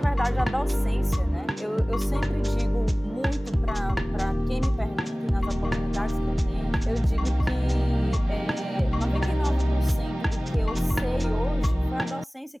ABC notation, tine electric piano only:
X:1
M:4/4
L:1/16
Q:"Swing 16ths" 1/4=137
K:Gm
V:1 name="Tine electric piano"
[G,DB]3 [G,DB]3 [G,DB]8- [G,DB]2 | [G,DB]3 [G,DB]3 [G,DB]8- [G,DB]2 | [E,B,G]3 [E,B,G]3 [E,B,G]8- [E,B,G]2 | [E,B,G]3 [E,B,G]3 [E,B,G]8- [E,B,G]2 |
[C,G,E]3 [C,G,E]3 [C,G,E]8- [C,G,E]2 | [C,G,E]3 [C,G,E]3 [C,G,E]8- [C,G,E]2 | [F,EB]3 [F,EB]3 [F,EB]8- [F,EB]2 |]